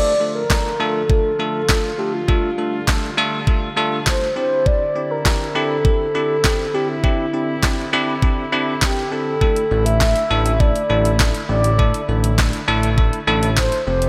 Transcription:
Already playing: brass ensemble D3 F3 F4, tine electric piano A3 D4 F4 A4, soft synth lead D5
0.20 tine electric piano A3 D4 F4 A4
0.35 soft synth lead A#4
0.50 tine electric piano A3 D4 F4 A4, kick, snare, clap
0.80 tine electric piano A3 D4 F4 A4, soft synth lead A4
1.10 tine electric piano A3 D4 F4 A4, kick
1.39 tine electric piano A3 D4 F4 A4
1.69 tine electric piano A3 D4 F4 A4, kick, snare, clap
1.98 tine electric piano A3 D4 F4 A4, soft synth lead G4
2.14 soft synth lead F4
2.28 brass ensemble G3, tine electric piano A3 D4 F4 A4, kick
2.58 tine electric piano A3 D4 F4 A4
2.88 tine electric piano A3 D4 F4 A4, kick, snare, clap
3.17 tine electric piano A3 D4 F4 A4
3.47 tine electric piano A3 D4 F4 A4, kick
3.77 tine electric piano A3 D4 F4 A4
4.06 tine electric piano A3 D4 F4 A4, soft synth lead C5, kick, snare, clap
4.36 brass ensemble D3 C4 E4, tine electric piano C4 D4 E4 G4, soft synth lead C5
4.66 soft synth lead D5, kick
4.95 tine electric piano C4 D4 E4 G4
5.11 soft synth lead A#4
5.25 tine electric piano C4 D4 E4 G4, kick, snare, clap
5.55 tine electric piano C4 D4 E4 G4, soft synth lead A4
5.85 tine electric piano C4 D4 E4 G4, kick
6.15 tine electric piano C4 D4 E4 G4
6.44 tine electric piano C4 D4 E4 G4, kick, snare, clap
6.74 tine electric piano C4 D4 E4 G4, soft synth lead G4
6.89 soft synth lead E4
7.04 tine electric piano C4 D4 E4 G4, kick
7.33 tine electric piano C4 D4 E4 G4
7.63 tine electric piano C4 D4 E4 G4, kick, snare, clap
7.93 tine electric piano C4 D4 E4 G4
8.22 tine electric piano C4 D4 E4 G4, kick
8.52 tine electric piano C4 D4 E4 G4
8.82 tine electric piano C4 D4 A#4, soft synth lead G4, kick, snare, clap
9.11 tine electric piano C4 D4 E4 G4, soft synth lead A4
9.41 tine electric piano A3 D4 E4 A4, brass ensemble A3, kick
9.56 closed hi-hat
9.71 analog synth bass A1, tine electric piano A3 D4 E4 A4
9.86 soft synth lead E5, closed hi-hat
10.00 tine electric piano A3 D4 E4 A4, kick, snare, clap
10.16 closed hi-hat
10.30 analog synth bass A1, tine electric piano A3 D4 E4 A4
10.46 closed hi-hat
10.60 tine electric piano A3 D4 E4 A4, soft synth lead D5, kick
10.76 closed hi-hat
10.90 analog synth bass A1, tine electric piano A3 D4 E4 A4
11.05 closed hi-hat
11.19 tine electric piano A3 D4 E4 A4, kick, snare, clap
11.34 closed hi-hat
11.49 analog synth bass A1, tine electric piano A3 D4 E4 G4, soft synth lead D5
11.64 closed hi-hat
11.79 tine electric piano A3 D4 E4 A4, kick
11.94 closed hi-hat
12.08 analog synth bass A1, tine electric piano A3 D4 E4 A4
12.24 closed hi-hat
12.38 tine electric piano A3 D4 E4 A4, kick, snare, clap
12.53 closed hi-hat
12.68 analog synth bass A1, tine electric piano A3 D4 E4 A4
12.83 closed hi-hat
12.98 tine electric piano A3 D4 E4 A4, kick
13.13 closed hi-hat
13.27 analog synth bass A1, tine electric piano A3 D4 E4 A4
13.43 closed hi-hat
13.57 tine electric piano A3 D4 E4 A4, soft synth lead C5, kick, snare, clap
13.72 closed hi-hat
13.87 analog synth bass F1, brass ensemble F3 A3 G4, tine electric piano A3 C4 F4 G4, soft synth lead C5
14.02 closed hi-hat

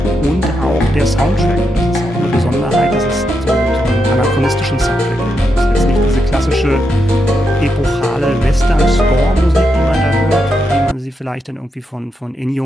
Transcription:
Already playing: upright bass F1
0.05 nylon-string guitar D#3 G#3 C4 F4, grand piano G#3 G#4 C5, high bongo, short guiro, maracas
0.23 upright bass C2, short guiro, maracas
0.42 grand piano E3 E4 E5, muted nylon-string guitar stroke, high bongo, long guiro, maracas
0.61 nylon-string guitar E3 A#3 C4 E4, grand piano G3 G4 A#4, maracas
0.80 upright bass G1, nylon-string guitar E3 A#3 C4 E4, high bongo, low bongo, short guiro, maracas
0.99 nylon-string guitar E3 A#3 C4 E4, grand piano A#3 A#4 C#5, short guiro, maracas
1.18 nylon-string guitar C#3 F3 A#3 F4 G4, high bongo, long guiro, maracas
1.37 grand piano F3 F4 F5, high bongo, maracas
1.56 nylon-string guitar F3 A#3 F4 G4, grand piano A#3 A#4 C#5, high bongo, short guiro, maracas
1.75 upright bass A#1, grand piano F3 F4 F5, short guiro, maracas
1.95 muted nylon-string guitar stroke, high bongo, long guiro, maracas
2.13 grand piano F3 F4 F5, nylon-string guitar G#3 C#4 F4, high bongo, maracas
2.32 upright bass F1, nylon-string guitar F3 G#3 C#4 F4, high bongo, low bongo, short guiro, maracas
2.51 grand piano G#3 G#4 C5, nylon-string guitar G#3 C#4 F4, high bongo, short guiro, maracas
2.70 nylon-string guitar C3 D#3 G#3 C4 F4, grand piano F3 F4 F5, flute C5, cuban tres F5, cowbell, long guiro, maracas
2.90 grand piano G#3 G#4 G#5, flute C5, cuban tres D#5, maracas
3.08 nylon-string guitar D#3 G#3 C4 F4, cowbell, short guiro, maracas
3.27 upright bass C2, grand piano E4 E5 E6, cowbell, short guiro, maracas
3.46 grand piano G3 G4 G5, flute C5, cuban tres E5, muted nylon-string guitar stroke, cowbell, long guiro, maracas
3.65 nylon-string guitar E3 A#3 C4 E4, grand piano A#3 A#4 A#5, maracas
3.85 upright bass G1, nylon-string guitar E3 A#3 C4 E4, flute G4, cuban tres C5, cowbell, short guiro, maracas
4.03 nylon-string guitar E3 A#3 C4 E4, grand piano A#3 A#4 A#5, short guiro, maracas
4.22 nylon-string guitar C#3 F3 A#3 F4 G4, grand piano C#4 C#5 C#6, flute G4, cuban tres C5, cowbell, long guiro, maracas
4.42 grand piano G4 G5 G6, flute G4, cuban tres A#4, maracas
4.60 nylon-string guitar F3 A#3 F4 G4, cowbell, short guiro, maracas
4.80 upright bass A#1, grand piano F4 F5 F6, cowbell, short guiro, maracas
4.98 muted nylon-string guitar stroke, cowbell, long guiro, maracas
5.17 nylon-string guitar G#3 C#4 F4, grand piano C#4 C#5 C#6, maracas
5.37 upright bass F1, nylon-string guitar F3 G#3 C#4 F4, cowbell, short guiro, maracas
5.56 nylon-string guitar G#3 C#4 F4, grand piano F4 F5 F6, short guiro, maracas
5.75 nylon-string guitar C3 D#3 G#3 C4 F4, grand piano F3 F4 F5, cowbell, long guiro, maracas
5.94 grand piano G#3 G#4 G#5, maracas
6.13 nylon-string guitar D#3 G#3 C4 F4, cowbell, short guiro, maracas
6.32 upright bass C2, grand piano E4 E5 E6, cowbell, short guiro, maracas
6.51 grand piano G3 G4 G5, muted nylon-string guitar stroke, cowbell, long guiro, maracas
6.69 nylon-string guitar E3 A#3 C4 E4, grand piano A#3 A#4 A#5, maracas
6.89 upright bass G1, nylon-string guitar E3 A#3 C4 E4, cowbell, short guiro, maracas
7.07 nylon-string guitar E3 A#3 C4 E4, grand piano A#3 A#4 A#5, short guiro, maracas
7.27 nylon-string guitar C#3 F3 A#3 F4 G4, grand piano C#4 C#5 C#6, cowbell, long guiro, maracas
7.46 grand piano G4 G5 G6, maracas
7.64 nylon-string guitar F3 A#3 F4 G4, cowbell, short guiro, maracas
7.83 upright bass A#1, grand piano F4 F5 F6, cowbell, short guiro, maracas
8.03 muted nylon-string guitar stroke, cowbell, long guiro, maracas
8.22 nylon-string guitar G#3 C#4 F4, grand piano C#4 C#5 C#6, maracas
8.40 upright bass F1, nylon-string guitar F3 G#3 C#4 F4, cowbell, short guiro, maracas
8.60 nylon-string guitar G#3 C#4 F4, grand piano F4 F5 F6, short guiro, maracas
8.78 nylon-string guitar C3 D#3 G#3 C4 F4, grand piano F3 F4 F5, flute C5, cuban tres F5, cowbell, long guiro, maracas
8.98 grand piano G#3 G#4 G#5, flute C5, cuban tres D#5, maracas
9.16 nylon-string guitar D#3 G#3 C4 F4, cowbell, short guiro, maracas
9.36 upright bass C2, grand piano E4 E5 E6, cowbell, short guiro, maracas
9.55 grand piano G3 G4 G5, flute C5, cuban tres E5, muted nylon-string guitar stroke, cowbell, long guiro, maracas
9.74 nylon-string guitar E3 A#3 C4 E4, grand piano A#3 A#4 A#5, maracas
9.93 upright bass G1, nylon-string guitar E3 A#3 C4 E4, flute E5, cuban tres G5, cowbell, short guiro, maracas
10.12 nylon-string guitar E3 A#3 C4 E4, grand piano A#3 A#4 A#5, short guiro, maracas
10.31 nylon-string guitar C#3 F3 A#3 F4 G4, grand piano C#4 C#5 C#6, flute C#5, cuban tres F5, cowbell, long guiro, maracas
10.50 grand piano G4 G5 G6, flute C5, cuban tres D#5, maracas
10.68 nylon-string guitar F3 A#3 F4 G4, flute C#5, cuban tres F5, cowbell, short guiro, maracas
10.88 upright bass A#1, short guiro

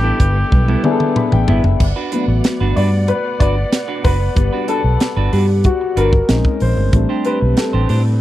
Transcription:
Already playing: fingered electric bass A1, string section G3 E4 A4 B4, grand piano B3 D4 E4 A4, cor anglais G4
0.04 clean electric guitar B3 E4 A4
0.20 fingered electric bass G1, kick, closed hi-hat
0.37 muted clean electric guitar stroke
0.52 fingered electric bass B1, muted clean electric guitar stroke, kick, high tom
0.68 clean electric guitar B3 E4 A4, high tom
0.84 grand piano B3 D4 E4 G#4, muted clean electric guitar stroke, mid tom
0.91 grand piano A4
1.00 muted clean electric guitar stroke, mid tom
1.16 grand piano B5, muted clean electric guitar stroke, mid tom
1.32 fingered electric bass A1, grand piano G5, muted clean electric guitar stroke, mid tom
1.48 fingered electric bass G1, clean electric guitar B3 E4 B4, grand piano E5, floor tom
1.64 fingered electric bass F#1, muted clean electric guitar stroke, floor tom
1.80 fingered electric bass G1, string section B3 D5 F#5, muted clean electric guitar stroke, kick, crash
1.96 clean electric guitar D4 F#4 B4
2.12 grand piano F#3 A3 B3, clean electric guitar D4 F#4 B4, closed hi-hat
2.28 fingered electric bass A1, muted clean electric guitar stroke
2.44 muted clean electric guitar stroke, snare, closed hi-hat
2.60 fingered electric bass G1, clean electric guitar D4 F#4 B4
2.76 fingered electric bass G2, clean electric guitar D4 F#4 B4, grand piano D5, open hi-hat
3.08 grand piano B4, closed hi-hat
3.25 muted clean electric guitar stroke
3.40 fingered electric bass G1, clean electric guitar D4 F#4 B4, grand piano D5, kick, closed hi-hat
3.57 muted clean electric guitar stroke
3.72 muted clean electric guitar stroke, snare, closed hi-hat
3.88 clean electric guitar D4 F#4 B4
4.04 fingered electric bass F#1, clean electric guitar D4 F#4 B4, grand piano B4, kick, open hi-hat
4.21 muted clean electric guitar stroke
4.35 fingered electric bass G1, grand piano G3 B3, muted clean electric guitar stroke, kick, closed hi-hat
4.53 clean electric guitar D4 F#4 B4
4.68 clean electric guitar D4 F#4 B4, grand piano A4, closed hi-hat
4.84 fingered electric bass B1
5.00 muted clean electric guitar stroke, snare, closed hi-hat
5.16 fingered electric bass G1, clean electric guitar D4 F#4 B4
5.32 fingered electric bass G2, clean electric guitar D4 F#4 B4, grand piano G4, open hi-hat
5.64 grand piano F#4, kick, closed hi-hat
5.81 muted clean electric guitar stroke
5.97 fingered electric bass G1, clean electric guitar D4 F#4 B4, grand piano A#4, closed hi-hat
6.13 muted clean electric guitar stroke, kick
6.28 fingered electric bass A#1, string section C#3 G#3 A#3, grand piano G#3 C4 C#4 D#4, muted clean electric guitar stroke, snare, closed hi-hat
6.45 muted clean electric guitar stroke, kick
6.60 fingered electric bass A#1, grand piano C5, open hi-hat
6.77 fingered electric bass G1, muted clean electric guitar stroke
6.93 fingered electric bass A1, string section G3 A3 C4, grand piano G3 A3 C4 D4, muted clean electric guitar stroke, kick, closed hi-hat
7.09 clean electric guitar D4 G4 C5
7.25 clean electric guitar D4 G4 C5, grand piano B4, closed hi-hat
7.42 fingered electric bass B1
7.57 grand piano A4, muted clean electric guitar stroke, snare, closed hi-hat
7.73 fingered electric bass A1, clean electric guitar D4 G4 C5
7.89 fingered electric bass A2, clean electric guitar D4 G4 C5, open hi-hat

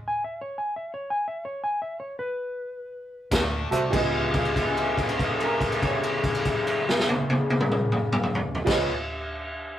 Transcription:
0.08 electric slide guitar G#5
0.24 electric slide guitar E5
0.41 electric slide guitar C#5
0.58 electric slide guitar G#5
0.76 electric slide guitar E5
0.94 electric slide guitar C#5
1.10 electric slide guitar G#5
1.28 electric slide guitar E5
1.45 electric slide guitar C#5
1.64 electric slide guitar G#5
1.82 electric slide guitar E5
2.00 electric slide guitar C#5
2.19 electric slide guitar B4
3.31 fingered electric bass D2, overdriven electric guitar D3 A3, kick, snare, closed hi-hat
3.71 fingered electric bass C2, overdriven electric guitar D3 A3, upright piano F#4 A4 C5 E5, closed hi-hat
3.90 fingered electric bass C#2, overdriven electric guitar C#3, upright piano F4 G#4, kick, crash
3.94 overdriven electric guitar G#3 B3 F4, upright piano B3 D#5
4.34 kick, crash
4.38 upright piano F5
4.45 crash
4.56 kick, crash
4.77 crash
4.97 upright piano E5, kick, crash
5.02 upright piano F5
5.09 crash
5.19 upright piano D#5, kick, crash
5.39 upright piano A4, crash
5.44 upright piano A#4
5.61 kick, crash
5.72 crash
5.82 upright piano C#5, kick, crash
6.03 crash
6.24 kick, crash
6.35 crash
6.45 kick, crash
6.67 crash
6.89 snare
6.99 snare
7.09 high tom
7.30 high tom
7.50 high tom
7.61 mid tom
7.72 mid tom
7.92 mid tom
8.12 mid tom
8.23 mid tom
8.35 floor tom
8.55 floor tom
8.64 fingered electric bass C#2, overdriven electric guitar C#3 G#3, upright piano F4 G#4, kick, crash
8.68 overdriven electric guitar B3 F4, upright piano B4 C#5 D#5, snare

